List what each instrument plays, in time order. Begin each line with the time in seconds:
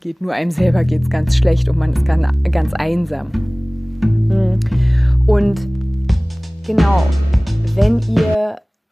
0.58 upright bass E1
1.27 upright bass B1
1.96 upright bass C#2
2.65 upright bass G1
3.34 upright bass F#1
4.02 upright bass A1
4.71 upright bass B1
5.41 upright bass C2
6.09 upright bass E2, kick, closed hi-hat
6.30 closed hi-hat
6.43 closed hi-hat
6.64 closed hi-hat
6.78 upright bass C#2, snare
6.98 closed hi-hat
7.12 closed hi-hat
7.33 kick, closed hi-hat
7.47 upright bass A1, closed hi-hat
7.67 closed hi-hat
7.81 kick, closed hi-hat
8.02 closed hi-hat
8.16 upright bass F2, snare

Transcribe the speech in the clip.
geht, nur einem selber geht es ganz schlecht und man ist ganz, ganz einsam. Mhm. Und genau, wenn ihr